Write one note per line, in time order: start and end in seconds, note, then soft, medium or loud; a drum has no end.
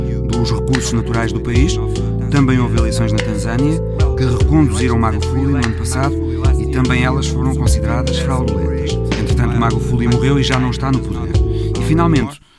0.00 1.52 B1 medium
0.00 1.98 D3 soft
0.00 1.97 A3 soft
0.00 1.97 C#4 medium
0.00 1.06 F#4 medium
0.00 0.31 A4 medium
0.33 1.03 A4 medium
0.33 closed hi-hat medium
0.73 finger snap loud
0.73 closed hi-hat medium
1.06 1.14 F#4 medium
1.14 1.56 E4 medium
1.14 closed hi-hat soft
1.55 1.92 G#1 medium
1.55 1.93 F#4 medium
1.55 kick medium
1.55 closed hi-hat medium
1.96 3.97 A1 loud
1.96 3.14 G3 soft
1.96 3.15 C4 soft
1.96 2.80 G4 medium
1.96 3.14 B4 soft
1.96 closed hi-hat medium
2.36 closed hi-hat medium
2.77 3.19 C5 medium
2.77 kick medium
2.77 closed hi-hat medium
3.18 3.60 B4 medium
3.18 finger snap medium
3.18 closed hi-hat medium
3.59 4.01 A4 medium
3.59 closed hi-hat soft
3.99 4.37 D#1 medium
3.99 4.41 G4 medium
3.99 kick medium
3.99 closed hi-hat medium
4.40 6.41 E1 medium
4.40 5.59 G3 soft
4.40 5.59 D4 soft
4.40 5.59 F#4 medium
4.40 kick medium
4.40 closed hi-hat medium
4.80 5.19 A4 medium
4.80 closed hi-hat medium
5.21 5.99 A4 medium
5.21 closed hi-hat medium
5.63 finger snap medium
5.63 closed hi-hat medium
5.95 6.03 D#4 medium
6.03 6.45 E4 medium
6.03 closed hi-hat soft
6.44 6.82 C#2 medium
6.44 6.87 F#4 medium
6.44 kick medium
6.44 closed hi-hat medium
6.85 8.86 D2 medium
6.85 7.40 F3 soft
6.85 7.40 C4 soft
6.85 7.40 E4 soft
6.85 7.69 A4 medium
6.85 closed hi-hat medium
7.26 closed hi-hat medium
7.66 8.09 C5 medium
7.66 kick medium
7.66 closed hi-hat medium
8.07 8.45 F3 soft
8.07 8.45 C4 soft
8.07 8.45 E4 soft
8.07 8.39 B4 medium
8.07 closed hi-hat medium
8.40 8.48 G#4 medium
8.48 8.90 A4 medium
8.48 closed hi-hat soft
8.89 9.27 A#1 medium
8.89 9.27 G4 medium
8.89 closed hi-hat medium
9.12 snare medium
9.29 11.31 B1 medium
9.29 11.71 D3 soft
9.29 11.72 A3 soft
9.29 11.72 C#4 soft
9.29 9.65 F#4 medium
9.29 kick medium
9.29 closed hi-hat medium
9.63 9.71 G#4 medium
9.70 10.10 A4 medium
9.70 closed hi-hat medium
10.11 10.89 A4 medium
10.11 closed hi-hat medium
10.52 finger snap medium
10.52 closed hi-hat medium
10.93 11.25 E4 medium
10.93 closed hi-hat soft
11.27 11.34 F4 medium
11.34 11.72 G#1 medium
11.34 11.76 F#4 medium
11.34 kick medium
11.34 closed hi-hat medium
11.75 12.23 A1 medium
11.75 12.23 G3 soft
11.75 12.23 C4 medium
11.75 12.23 G4 medium
11.75 12.23 B4 soft
11.75 closed hi-hat medium
12.16 closed hi-hat medium